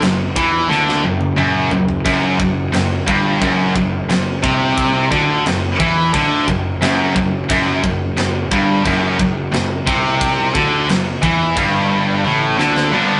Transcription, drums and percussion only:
0.02 snare, crash
0.36 kick
0.71 snare
0.89 snare
1.21 high tom
1.38 mid tom
1.71 floor tom
1.88 floor tom
2.06 kick, crash
2.40 kick
2.74 snare, crash
3.08 kick
3.42 kick, crash
3.76 kick
4.10 snare, crash
4.44 kick
4.78 kick, crash
5.12 kick
5.46 snare, crash
5.80 kick
6.14 kick, crash
6.48 kick
6.82 snare, crash
7.16 kick
7.50 kick, crash
7.84 kick
8.17 snare, crash
8.52 kick
8.86 kick, crash
9.19 kick
9.54 snare, crash
9.87 kick
10.21 kick, crash
10.55 kick
10.89 snare, crash
11.23 kick
11.57 kick, crash
12.25 high tom
12.59 snare
12.76 snare

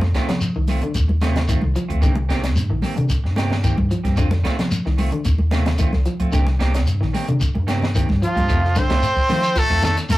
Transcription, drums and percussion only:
0.01 snare, high conga
0.14 kick, snare, closed hi-hat, shekere
0.29 snare, closed hi-hat
0.41 closed hi-hat, shekere
0.67 open hi-hat, high conga, shekere
0.82 closed hi-hat, low conga
0.94 kick, closed hi-hat, shekere
1.09 high conga
1.21 snare, closed hi-hat, high conga, shekere
1.36 snare, closed hi-hat, low conga
1.48 kick, closed hi-hat, shekere
1.61 high conga
1.75 closed hi-hat, shekere
1.90 kick, closed hi-hat
2.02 kick, closed hi-hat, low conga, shekere
2.15 high conga
2.29 kick, snare, closed hi-hat, shekere
2.44 snare, closed hi-hat
2.55 closed hi-hat, high conga, shekere
2.82 snare, open hi-hat, high conga, shekere
2.96 closed hi-hat, low conga
3.09 kick, closed hi-hat, shekere
3.25 snare
3.36 snare, closed hi-hat, high conga, shekere
3.50 snare, low conga
3.64 kick, closed hi-hat, shekere
3.78 kick, high conga
3.91 closed hi-hat, shekere
4.05 kick, snare, closed hi-hat
4.17 kick, closed hi-hat, low conga, shekere
4.31 snare, high conga
4.44 kick, snare, closed hi-hat, shekere
4.59 snare, closed hi-hat
4.71 closed hi-hat, high conga, shekere
4.86 snare
4.98 open hi-hat, high conga, shekere
5.12 closed hi-hat, low conga
5.25 kick, closed hi-hat, shekere
5.38 high conga
5.51 snare, closed hi-hat, high conga, shekere
5.65 snare, closed hi-hat, low conga
5.78 kick, closed hi-hat, shekere
5.93 snare, high conga
6.05 closed hi-hat, shekere
6.20 kick, closed hi-hat
6.32 kick, closed hi-hat, low conga, shekere
6.47 snare, high conga
6.60 kick, snare, closed hi-hat, shekere
6.74 snare, closed hi-hat
6.87 closed hi-hat, shekere
7.02 snare
7.14 snare, open hi-hat, high conga, shekere
7.28 closed hi-hat, low conga
7.40 kick, closed hi-hat, shekere
7.55 high conga
7.68 snare, closed hi-hat, high conga, shekere
7.82 snare, low conga
7.95 kick, closed hi-hat, shekere
8.09 kick, snare, high conga
8.22 closed hi-hat, shekere
8.37 kick, closed hi-hat
8.48 kick, closed hi-hat, high conga, shekere
8.64 snare
8.75 snare, closed hi-hat, high conga, shekere
8.89 kick, snare, closed hi-hat, shekere
9.02 closed hi-hat, high conga, shekere
9.17 kick
9.29 snare, open hi-hat, high conga, low conga, shekere
9.43 closed hi-hat, shekere
9.55 kick, closed hi-hat, high conga, shekere
9.70 kick
9.83 snare, closed hi-hat, high conga, low conga, shekere
9.97 snare, closed hi-hat, shekere
10.09 closed hi-hat, high conga, shekere

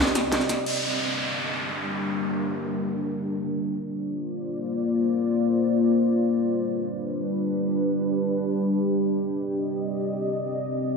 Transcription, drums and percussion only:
0.07 shaker
0.15 snare, closed hi-hat, ride, shaker
0.32 snare, closed hi-hat, ride
0.41 snare, shaker
0.49 snare, closed hi-hat, ride, shaker
0.66 crash

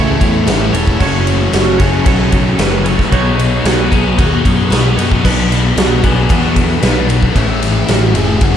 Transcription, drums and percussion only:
0.21 kick, ride
0.47 snare, ride
0.74 ride
0.87 kick
1.00 kick, crash
1.27 ride
1.53 snare, ride
1.80 kick, ride
2.06 kick, ride
2.32 kick, ride
2.59 snare, ride
2.86 ride
2.99 kick, snare
3.12 kick, ride
3.39 ride
3.65 snare, ride
3.92 kick, ride
4.19 kick, ride
4.45 kick, ride
4.72 snare, ride
4.99 ride
5.12 kick
5.25 kick, crash
5.52 snare, ride
5.77 snare, ride
6.04 kick, ride
6.30 kick, ride
6.56 kick, ride
6.82 snare, ride
7.10 ride
7.23 kick
7.36 kick, ride
7.62 snare, ride
7.88 snare, ride
8.15 ride
8.41 kick, ride

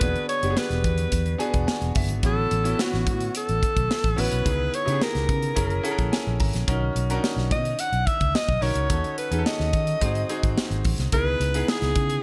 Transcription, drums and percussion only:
0.01 kick, closed hi-hat
0.16 closed hi-hat
0.29 closed hi-hat
0.43 closed hi-hat
0.57 snare
0.71 snare, closed hi-hat
0.84 kick, closed hi-hat
0.98 closed hi-hat
1.12 kick, closed hi-hat
1.26 closed hi-hat
1.40 closed hi-hat
1.54 kick, closed hi-hat
1.68 snare
1.82 closed hi-hat
1.95 kick, open hi-hat
2.09 closed hi-hat
2.23 kick, closed hi-hat
2.51 closed hi-hat
2.65 closed hi-hat
2.79 snare
2.94 snare
3.07 kick, closed hi-hat
3.21 closed hi-hat
3.35 closed hi-hat
3.49 closed hi-hat
3.63 kick, closed hi-hat
3.77 kick, closed hi-hat
3.91 snare
4.04 kick, closed hi-hat
4.18 open hi-hat
4.31 closed hi-hat
4.46 kick, closed hi-hat
4.74 closed hi-hat
4.88 closed hi-hat
5.02 snare
5.15 snare, closed hi-hat
5.29 kick, closed hi-hat
5.43 closed hi-hat
5.56 kick, closed hi-hat
5.70 closed hi-hat
5.85 closed hi-hat
5.98 kick, closed hi-hat
6.13 snare
6.40 kick, open hi-hat
6.53 snare, closed hi-hat
6.68 kick, closed hi-hat
6.96 closed hi-hat
7.10 closed hi-hat
7.24 snare
7.38 snare
7.51 kick, closed hi-hat
7.65 closed hi-hat
7.79 closed hi-hat
7.93 closed hi-hat
8.07 kick, closed hi-hat
8.21 kick, closed hi-hat
8.35 snare
8.49 kick
8.62 open hi-hat
8.75 closed hi-hat
8.90 kick, closed hi-hat
9.04 closed hi-hat
9.18 closed hi-hat
9.32 closed hi-hat
9.46 snare
9.60 snare
9.73 kick, closed hi-hat
9.87 closed hi-hat
10.01 kick, closed hi-hat
10.15 closed hi-hat
10.29 closed hi-hat
10.43 kick, closed hi-hat
10.58 snare
10.71 closed hi-hat
10.85 kick, open hi-hat
10.98 snare, closed hi-hat
11.12 kick, closed hi-hat
11.41 closed hi-hat
11.54 closed hi-hat
11.68 snare
11.82 snare, closed hi-hat
11.96 kick, closed hi-hat
12.10 closed hi-hat

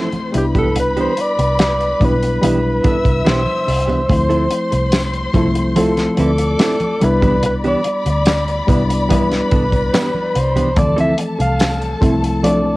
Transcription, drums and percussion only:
0.12 closed hi-hat, high conga
0.34 closed hi-hat, muted conga
0.55 kick, closed hi-hat, high conga, low conga
0.76 closed hi-hat, muted conga, low conga
0.97 closed hi-hat
1.17 closed hi-hat, muted conga
1.39 closed hi-hat
1.59 snare, closed hi-hat
1.80 closed hi-hat
2.01 kick, closed hi-hat, muted conga, low conga
2.23 closed hi-hat
2.43 closed hi-hat, muted conga, high conga
2.84 kick, closed hi-hat, muted conga
3.05 kick, closed hi-hat
3.26 snare, closed hi-hat, muted conga
3.46 high conga
3.67 open hi-hat, muted conga
3.88 closed hi-hat, high conga, low conga
4.09 kick, closed hi-hat, low conga
4.30 closed hi-hat
4.51 closed hi-hat, muted conga
4.72 closed hi-hat
4.92 snare, closed hi-hat, tambourine, muted conga
5.14 closed hi-hat
5.34 kick, closed hi-hat, muted conga, low conga
5.55 closed hi-hat
5.76 closed hi-hat, muted conga, high conga
5.97 snare, closed hi-hat
6.17 closed hi-hat, muted conga
6.38 closed hi-hat
6.59 snare, closed hi-hat, tambourine
6.80 closed hi-hat, high conga
7.01 closed hi-hat
7.22 kick, closed hi-hat, high conga, low conga
7.43 closed hi-hat, muted conga, low conga
7.64 closed hi-hat
7.84 closed hi-hat, muted conga
8.06 closed hi-hat
8.25 snare, closed hi-hat, tambourine
8.48 closed hi-hat
8.68 kick, closed hi-hat, muted conga, low conga
8.90 closed hi-hat
9.10 kick, closed hi-hat, muted conga, high conga
9.31 snare, closed hi-hat
9.51 kick, closed hi-hat, muted conga
9.72 kick, closed hi-hat
9.94 snare, closed hi-hat, tambourine, muted conga
10.14 high conga
10.35 closed hi-hat, muted conga
10.56 closed hi-hat, high conga, low conga
10.76 kick, closed hi-hat, muted conga, low conga
10.98 closed hi-hat
11.18 closed hi-hat, muted conga
11.40 closed hi-hat
11.59 snare, closed hi-hat, tambourine
11.82 closed hi-hat
12.01 kick, closed hi-hat, muted conga, low conga
12.24 closed hi-hat
12.43 closed hi-hat, high conga

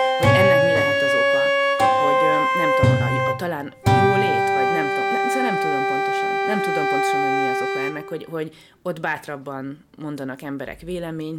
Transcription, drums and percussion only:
0.23 riq, darbuka dum, frame drum
0.75 riq, darbuka tek, frame drum
1.79 riq, darbuka tek, frame drum
2.07 riq
2.30 riq, darbuka ka
2.83 riq, frame drum, darbuka dum
3.86 riq, frame drum, darbuka dum

